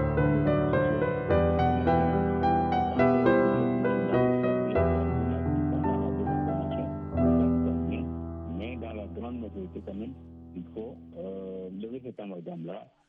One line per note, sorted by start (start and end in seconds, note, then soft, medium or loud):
0.00 1.25 D2 soft
0.00 0.98 A2 soft
0.00 0.41 A4 soft
0.00 0.18 C5 medium
0.00 1.31 E5 medium
0.17 0.72 D3 soft
0.17 0.46 B4 medium
0.45 1.26 F#3 soft
0.45 0.75 D5 medium
0.73 1.27 D3 soft
0.73 1.02 C5 medium
1.01 1.28 B4 medium
1.29 2.92 E2 medium
1.29 2.10 G4 soft
1.29 1.85 B4 soft
1.29 1.58 D5 medium
1.57 2.65 B2 soft
1.57 1.87 F#5 medium
1.85 2.40 E3 soft
1.85 2.65 B4 soft
1.85 2.65 E5 soft
1.85 2.42 G5 medium
2.13 2.93 G3 soft
2.41 2.94 E3 soft
2.41 2.70 G5 medium
2.72 2.98 F#5 medium
2.96 3.51 B2 soft
2.96 3.24 G4 medium
2.96 3.79 B4 medium
2.96 3.24 E5 medium
3.23 3.81 G3 soft
3.23 4.08 E4 soft
3.23 4.08 G4 soft
3.23 3.84 C5 medium
3.53 4.10 B2 soft
3.83 4.11 G3 soft
3.83 4.12 B4 medium
4.12 4.73 B2 soft
4.12 4.71 F#4 soft
4.12 4.72 B4 soft
4.12 4.42 D#5 medium
4.43 4.74 F#3 soft
4.43 4.76 D#5 medium
4.75 7.10 E2 soft
4.75 6.68 G4 soft
4.75 6.68 B4 soft
4.75 6.47 E5 medium
5.10 6.68 B2 soft
5.46 6.24 D3 soft
5.84 7.15 G3 soft
5.84 6.23 A5 soft
6.26 7.15 D3 soft
6.26 6.47 G5 soft
6.48 6.70 E5 soft
6.71 7.15 E5 soft
7.12 11.04 E2 soft
7.12 11.07 B2 soft
7.17 11.10 E3 soft
7.17 11.13 B3 soft
7.17 11.10 E5 soft
7.23 11.15 G4 soft
7.23 11.18 D5 soft